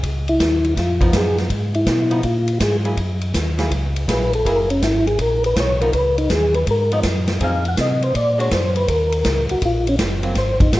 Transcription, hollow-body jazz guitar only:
1.01 1.48 F3 medium
1.01 1.48 B3 medium
1.01 1.48 D#4 medium
2.10 2.22 F3 medium
2.10 2.22 B3 medium
2.10 2.22 D#4 medium
2.85 2.96 F#3 medium
2.85 2.96 A#3 medium
2.85 2.96 E4 medium
2.85 2.96 G#4 medium
3.58 3.69 F#3 medium
3.58 3.70 A#3 medium
3.58 3.70 E4 medium
3.58 3.70 G#4 medium
4.08 4.30 F#3 medium
4.08 4.30 A#3 medium
4.08 4.30 E4 medium
4.08 4.30 G#4 medium
4.45 4.67 F#3 medium
4.45 4.67 A#3 medium
4.45 4.67 E4 medium
4.45 4.68 G#4 medium
5.81 5.92 F3 medium
5.81 5.92 B3 medium
5.81 5.93 D#4 medium
6.92 7.02 F3 medium
6.92 7.03 B3 medium
6.92 7.03 D#4 medium
7.40 7.62 F3 medium
7.40 7.62 C4 medium
7.40 7.62 D#4 medium
7.40 7.62 G#4 medium
8.38 8.49 G#3 medium
8.38 8.50 D4 medium
8.38 8.50 F#4 medium
10.23 10.34 F#3 medium
10.23 10.34 A#3 medium
10.23 10.35 C4 medium

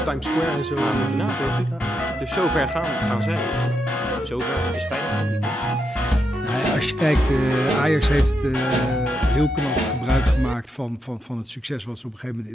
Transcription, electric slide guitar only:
0.26 0.42 D#4 medium
0.43 0.76 F4 medium
0.77 0.93 D#4 medium
0.93 1.27 C#4 medium
4.41 4.74 A#4 medium
4.74 4.90 D#5 medium
4.91 5.36 C#5 medium
7.17 7.32 E4 medium
7.17 7.34 G#4 medium
7.33 7.49 G#3 medium
7.33 7.50 F4 medium
7.50 8.46 G#4 medium
10.28 10.44 C#5 medium
10.45 10.53 A#4 loud

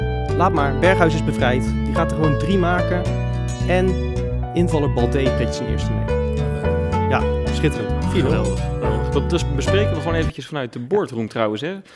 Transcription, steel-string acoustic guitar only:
0.00 0.83 G2 medium
0.00 0.28 A3 medium
0.00 0.55 D4 soft
0.00 0.84 A4 medium
0.28 1.39 A3 medium
0.56 0.90 D4 medium
0.84 1.94 A2 medium
0.84 1.66 A4 medium
1.12 2.77 E4 medium
1.39 2.49 A3 medium
1.67 3.05 A4 medium
1.95 3.05 A2 medium
2.50 3.12 A3 medium
2.78 3.12 E4 medium
3.05 4.15 B2 medium
3.05 3.87 B4 medium
3.33 3.48 E4 medium
3.48 4.97 F#4 soft
3.60 4.70 B3 medium
3.88 5.26 B4 medium
4.16 5.32 B2 medium
4.71 5.32 B3 medium
4.98 7.19 F#4 medium
5.26 6.37 D3 medium
5.26 6.08 A4 medium
5.54 7.73 D4 medium
5.81 6.91 A3 medium
6.09 7.47 A4 medium
6.37 7.46 D3 medium
6.92 7.53 A3 medium
7.19 9.39 F#4 medium
7.47 8.56 D3 medium
7.47 8.29 B4 medium
7.74 9.94 B3 medium
8.02 9.11 F#3 medium
8.30 8.44 A4 medium
8.44 9.66 B4 medium
8.57 10.30 D3 medium
9.12 9.73 F#3 medium
9.39 9.73 F#4 medium
9.67 10.30 G2 medium
9.67 10.30 B4 medium
9.95 10.30 B3 medium
10.22 10.30 G3 medium

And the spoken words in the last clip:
laat maar, Berghuis is bevrijd, die gaat er gewoon drie maken en invaller Balde prikt zijn eerste mee. Oh, leuk. Ja, schitterend. 4-0. Geweldig, geweldig. Dat dus bespreken we gewoon eventjes vanuit de boardroom trouwens, hè,